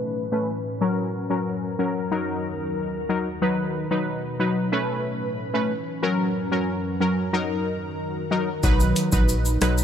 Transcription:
Already playing: A2 E3 A3 C#4 B4
0.32 A3 C#4 B4
0.81 F#2 F#3 C#4 A#4
1.30 F#3 C#4 A#4
1.79 F#3 C#4 A#4
2.11 D#2 D#3 F#3 D#4 F#4 A#4
3.09 F#3 D#4 A#4
3.42 B2 F#3 D#4 B4
3.90 F#3 D#4 B4
4.39 F#3 D#4 B4
4.72 A2 E3 A3 C#4 B4
5.53 A3 C#4 B4
6.02 F#2 F#3 C#4 A#4
6.51 F#3 C#4 A#4
7.00 F#3 C#4 A#4
7.33 D#2 D#3 F#3 D#4 F#4 A#4
8.31 F#3 D#4 A#4
8.63 B1 F#3 B3 D#4 B4, kick, maracas, shaker
8.80 shaker, maracas
8.96 closed hi-hat, maracas, shaker
9.12 A#1 F#3 D#4 B4, kick, shaker, maracas
9.29 maracas, shaker
9.45 maracas, shaker
9.61 B1 F#3 D#4 B4, cross-stick, closed hi-hat, maracas, shaker
9.78 maracas, shaker

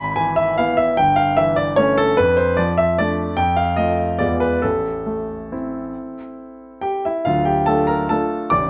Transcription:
Already playing: G#1 B5
0.16 E3 G#5
0.36 E5
0.58 B3 E4 F5
0.77 E5
0.97 G1 G5
1.16 F5
1.37 E3 E5
1.56 D5
1.76 A3 C#4 C#5
1.98 A4
2.17 F2 B4
2.37 C5
2.57 F3 D5
2.78 E5
2.98 A3 D4 D5
3.37 F2 G5
3.56 F5
3.76 A3 F4 D#5
4.19 E2 G#3 B3 F4 D5
4.40 B4
4.62 A1 A4
5.06 A3
5.52 C4 E4
6.81 G4 G5
7.05 E4 E5
7.25 D1 D2 F4 F5
7.45 G4 G5
7.66 A3 D4 F4 A4 A5
7.87 A#4 A#5
8.09 A3 D4 F4 A4 A5
8.50 A0 A1 D5 D6

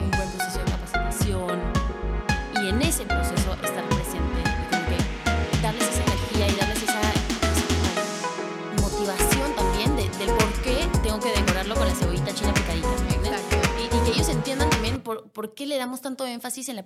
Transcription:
Already playing: E3 G#3 D#5
0.00 E2
0.13 F#1 F#3 G#3 A#3 F4 G#4 G#5, kick, snare, crash, riser
0.40 F#5
0.54 F#1 F#3 A#3 F4 A#4
0.67 kick, snare
0.94 F#1 F#3 A#3 F4 G#4 F5
1.21 F#2, kick, snare
1.48 F#3 A#3 F4 G#4 D#5
1.63 F#1
1.75 A#1 C#5, kick, snare
1.89 F#3 A#3 F4 G#4
2.02 G#1
2.29 C#2 C#3 F#3 B3 C#4 G#4 G#5, kick, snare
2.56 F#5
2.70 D#2 F#3 B3 C#4 G#4
2.83 kick, snare
3.10 C#2 F#3 B3 C#4 G#4 F5
3.37 C#2, kick, snare
3.64 F#3 B3 C#4 G#4 D#5
3.91 C#3 B4, kick, snare
4.06 F#3 B3 C#4 G#4
4.18 C#2
4.32 A#1
4.45 D#2 D#3 F#3 B3 D#4 A#4 G#5, kick, snare, closed hi-hat
4.72 F#5, snare, closed hi-hat
4.86 D#2 F#3 B3 D#4 A#4
4.99 kick, snare, closed hi-hat
5.26 D#2 F#3 B3 D#4 A#4 F5, snare, closed hi-hat
5.53 D#3, kick, snare, closed hi-hat
5.80 F#3 B3 D#4 A#4 D#5, snare, closed hi-hat
5.95 D#2
6.07 F#2 B4, kick, snare, closed hi-hat
6.22 F#3 B3 D#4 A#4
6.34 E2 E3 F#3 G#3 D#4 E4 F#4 G#4, snare, closed hi-hat
6.49 snare
6.61 E2 G#5, kick, snare, closed hi-hat
6.76 snare
6.88 F#5, snare, open hi-hat
7.03 D#2 F#3 D#4 E4 G#4, snare
7.15 kick, snare, closed hi-hat
7.30 snare
7.42 D#2 F#3 E4 F#4 G#4 E5, snare, open hi-hat
7.57 snare
7.69 E2, snare, closed hi-hat
7.84 snare
7.96 F#3 D#4 E4 G#4 D#5, open hi-hat
8.24 B4
8.38 F#3 D#4 E4 G#4
8.77 F#1 F#3 G#3 A#3 C#4 F4 F#4 G#4, kick, closed hi-hat, crash, shaker
8.92 G#4, closed hi-hat, shaker
9.05 open hi-hat, shaker
9.19 F#1 F#3 A#3 C#4 F4 G#4, clap, closed hi-hat, shaker
9.32 A#4, kick, snare, clap, closed hi-hat, shaker
9.47 closed hi-hat, shaker
9.59 F#1 F#3 A#3 C#4 F4 G#4 A#4, open hi-hat, shaker
9.73 closed hi-hat, shaker
9.86 F#2 F#3 A#3 C#4 F4 G#4, kick, closed hi-hat, shaker
10.00 F#2, closed hi-hat, shaker
10.13 open hi-hat, shaker
10.27 F#1 F#3 A#3 C#4 F4 A#4, closed hi-hat, shaker
10.40 kick, snare, clap, closed hi-hat, shaker
10.54 G#1, closed hi-hat, shaker
10.67 F#1 F#3 A#3 C#4 F4 A#4, open hi-hat, shaker
10.81 G#1, closed hi-hat, shaker
10.94 C#2 C#3 F#3 G#3 B3 C#4 F#4 B4, kick, closed hi-hat, shaker
11.09 closed hi-hat, shaker
11.21 B4, open hi-hat, shaker
11.35 C#2 G#3 B3 C#4 F#4 B4, clap, closed hi-hat, shaker
11.48 kick, snare, clap, closed hi-hat, shaker
11.63 closed hi-hat, shaker
11.75 C#2 G#3 B3 C#4 F#4 B4 C#5, open hi-hat, shaker
11.90 closed hi-hat, shaker
12.02 C#3 G#3 B3 C#4 F#4 A#4, kick, closed hi-hat, shaker
12.16 C#3, closed hi-hat, shaker
12.29 open hi-hat, shaker
12.43 C#2 G#3 B3 C#4 F#4 B4, closed hi-hat, shaker
12.56 kick, snare, clap, closed hi-hat, shaker
12.70 C#2, closed hi-hat, shaker
12.83 G#1 G#3 B3 C#4 F#4 G#4 B4, open hi-hat, shaker
12.97 A#1, closed hi-hat, shaker
13.10 D#2 D#3 A#3 B3 D#4 F#4 B4, kick, closed hi-hat, shaker
13.25 G#4, closed hi-hat, shaker
13.37 open hi-hat, shaker
13.51 D#2 A#3 B3 D#4 F#4 G#4 C#5, clap, closed hi-hat, shaker
13.64 A#4, kick, snare, clap, closed hi-hat, shaker
13.79 closed hi-hat, shaker
13.91 D#2 A#3 B3 D#4 F#4 A#4 B4, open hi-hat, shaker
14.06 closed hi-hat, shaker
14.18 D#3 A#3 B3 D#4 F#4 G#4 B4, kick, closed hi-hat, shaker
14.32 D#3, closed hi-hat, shaker
14.45 open hi-hat, shaker
14.60 D#2 A#3 B3 D#4 F#4 A#4 B4, closed hi-hat, shaker
14.72 kick, snare, clap, closed hi-hat, shaker
14.86 F#2, closed hi-hat, shaker

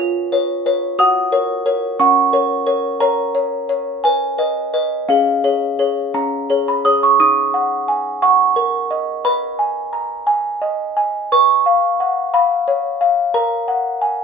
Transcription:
Already playing: G#5 F6
0.00 F4
0.32 B4 C#5
0.66 B4 C#5
0.99 F#4 F#5 D#6
1.32 A#4 C#5
1.66 A#4 C#5
2.00 C#4 F#5 C#6
2.33 A#4 C#5
2.66 A#4 C#5
3.00 A#4 C#5 A#5
3.35 C#5
3.69 C#5
4.04 B4 G#5
4.38 B4 D#5
4.74 B4 D#5
5.09 C#4 G#4 F5
5.44 G#4 C#5
5.79 G#4 C#5
6.14 C#4 A#5
6.50 G#4 C#5
6.68 B5
6.85 G#4 C#5 D#6
7.03 C#6
7.20 D#4 D#6
7.54 F#5
7.88 G#5
8.22 F#5 C#6
8.56 A#4
8.91 D#5
9.25 B4 B5
9.59 G#5
9.93 A#5
10.27 G#5
10.62 D#5
10.97 G#5
11.32 B4 C#6
11.66 F5
12.00 F#5
12.34 F5 B5
12.68 C#5
13.01 F5
13.34 A#4 A#5
13.68 F#5
14.02 G#5

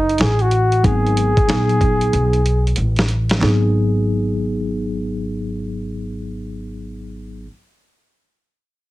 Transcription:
Already playing: F#1 D#4
0.09 closed hi-hat
0.18 A1 G#4, snare, closed hi-hat
0.39 F#4, closed hi-hat
0.51 closed hi-hat
0.72 closed hi-hat
0.83 G#1 F#3 B3 D#4 G#4, kick, closed hi-hat
1.07 closed hi-hat
1.17 closed hi-hat
1.37 kick, closed hi-hat
1.48 A#1 F#3 B3 D#4 G#4, snare, closed hi-hat
1.69 closed hi-hat
1.81 kick, closed hi-hat
2.01 closed hi-hat
2.13 B1, closed hi-hat
2.33 closed hi-hat
2.46 closed hi-hat
2.67 closed hi-hat
2.76 A1, closed hi-hat
2.96 snare, closed hi-hat
3.08 closed hi-hat
3.29 snare, closed hi-hat
3.39 G#1 F#3 B3 D#4, snare, clap
3.43 G#4

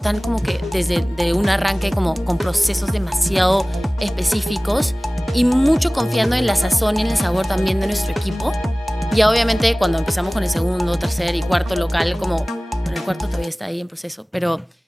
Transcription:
Already playing: F4 A#4 C#5 D#6
0.00 kick, closed hi-hat, low woodblock
0.08 A#5
0.13 A#3, snare
0.24 A#1 A#3, closed hi-hat
0.38 closed hi-hat
0.48 kick, cross-stick, snare, closed hi-hat
0.62 G#3, snare, mid tom
0.72 A#1, closed hi-hat, low woodblock
0.85 D#5, closed hi-hat
0.95 A#3, kick, closed hi-hat
1.20 A#1, closed hi-hat, low woodblock
1.34 closed hi-hat, mid tom
1.43 A#3, kick, snare, closed hi-hat
1.58 mid tom
1.68 A#1, closed hi-hat, open hi-hat, low woodblock
1.82 F3, closed hi-hat
1.92 kick, closed hi-hat
2.06 A#3
2.16 A#1 A#3, closed hi-hat
2.30 closed hi-hat
2.36 G#5
2.40 kick, cross-stick, snare, closed hi-hat
2.53 G#3, snare
2.64 A#1, closed hi-hat
2.78 closed hi-hat
2.88 A#3, kick, closed hi-hat
3.02 closed hi-hat
3.12 A#1, closed hi-hat, low woodblock
3.26 closed hi-hat, mid tom
3.35 A#3, kick, snare, closed hi-hat
3.50 snare, mid tom
3.60 A#1, snare, closed hi-hat, low woodblock
3.74 F3, closed hi-hat
3.84 kick, closed hi-hat, low woodblock
3.98 A#3, snare
4.08 A#1 A#3, closed hi-hat
4.22 closed hi-hat
4.32 kick, cross-stick, snare, closed hi-hat
4.46 G#3, snare, mid tom
4.56 A#1, closed hi-hat, low woodblock
4.70 closed hi-hat
4.80 A#3, kick, closed hi-hat
5.04 A#1, closed hi-hat, low woodblock
5.18 closed hi-hat, mid tom
5.28 A#3, kick, snare, closed hi-hat
5.42 mid tom
5.52 A#1, closed hi-hat, open hi-hat, low woodblock
5.66 F3, closed hi-hat
5.76 kick, closed hi-hat
5.90 A#3
6.00 A#2 A#4, closed hi-hat
6.14 A#3, closed hi-hat
6.23 kick, cross-stick, snare, closed hi-hat
6.38 A#3, snare
6.48 A#1 A#4, closed hi-hat
6.62 F3, closed hi-hat
6.72 A#3, kick, closed hi-hat
6.86 closed hi-hat
6.96 A#1, closed hi-hat, low woodblock
7.10 closed hi-hat, mid tom
7.19 A#3, kick, snare, closed hi-hat
7.34 snare, mid tom
7.44 A#1, snare, closed hi-hat, low woodblock
7.58 F3, closed hi-hat
7.67 kick, closed hi-hat, low woodblock
7.82 A#3, snare
7.91 A#1 G#3, closed hi-hat
8.06 closed hi-hat
8.16 kick, cross-stick, snare, closed hi-hat
8.30 G#3, snare, mid tom
8.40 A#1, closed hi-hat, low woodblock
8.54 closed hi-hat
8.64 A#3, kick, closed hi-hat
8.88 A#1, closed hi-hat, low woodblock
9.02 closed hi-hat, mid tom
9.11 A#3, kick, snare, closed hi-hat
9.26 mid tom
9.36 A#1, closed hi-hat, open hi-hat, low woodblock
9.50 F3, closed hi-hat
9.60 kick, closed hi-hat
9.74 A#3
9.84 A#1 G#3, closed hi-hat
9.98 closed hi-hat
10.08 kick, cross-stick, snare, closed hi-hat
10.22 G#3, snare
10.32 A#1, closed hi-hat
10.46 closed hi-hat
10.56 A#3, kick, closed hi-hat
10.70 closed hi-hat
10.80 A#1, closed hi-hat, low woodblock
10.94 closed hi-hat, mid tom
11.04 A#3, kick, snare, closed hi-hat
11.18 snare, mid tom
11.27 A#1, snare, closed hi-hat, low woodblock
11.42 F3, closed hi-hat
11.52 kick, closed hi-hat, low woodblock
11.66 A#3, snare
11.76 A#1 G#3, closed hi-hat
11.90 closed hi-hat
12.00 kick, cross-stick, snare, closed hi-hat
12.14 G#3, snare, mid tom
12.24 A#1, closed hi-hat, low woodblock
12.38 closed hi-hat
12.48 A#3, closed hi-hat
12.72 A#1, closed hi-hat, low woodblock
12.86 closed hi-hat, mid tom
12.96 A#3, snare, closed hi-hat
13.10 mid tom
13.20 A#1, closed hi-hat, open hi-hat, low woodblock
13.34 F3, closed hi-hat
13.44 closed hi-hat

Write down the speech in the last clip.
tan como que desde de un arranque como con procesos demasiado específicos y mucho confiando en la sazón y en el sabor también de nuestro equipo. Ya obviamente cuando empezamos con el segundo, tercer y cuarto local, como, bueno, el cuarto todavía está ahí en proceso, pero